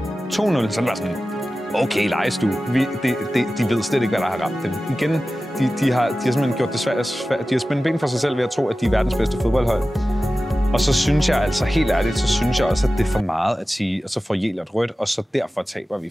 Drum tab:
SH |xxxxxxxxxxxxxxxx|xxxxxxxxxxxxxxxx|xxxxxxxxxxxxxxxx|----------------|
T2 |----------------|----------------|----------------|----------------|
BD |----------------|----------------|----------------|----------------|

SH |xxxxxxxxxxxxxxxx|xxxxxxxxxxxxxxxx|
T2 |o----o----o----o|----o----o----o-|
BD |o---o---o---o---|o---o---o---o---|